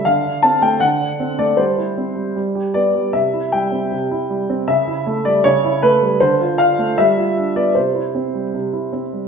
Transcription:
X:1
M:2/4
L:1/16
Q:1/4=78
K:C
V:1 name="Grand piano"
f2 a g ^f3 d | c4 z2 d2 | e2 g6 | e3 d ^c2 B2 |
c2 f2 e3 d | c6 z2 |]
V:2 name="Grand piano"
D, D C A, D, D C A, | G, E C G, G, G B, G, | C, E G, C C, E G, C | ^C, E A, G, C, E A, G, |
D, F D A, G, F D B, | C, E C G, C, E C G, |]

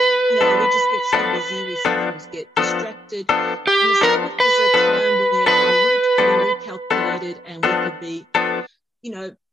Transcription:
X:1
M:4/4
L:1/8
Q:"Swing 16ths" 1/4=83
K:Gmix
V:1 name="Electric slide guitar"
B4- B z3 | z2 G _B =B3 B- | B2 z6 |]
V:2 name="Clean electric guitar"
z [F,B,DA] z [F,B,DA] z [F,B,DA] z [F,B,DA] | z [F,B,DA] z [F,B,DA] z [F,B,DA] z [F,B,DA] | z [F,B,DA] z [F,B,DA] z [F,B,DA] z [F,B,DA] |]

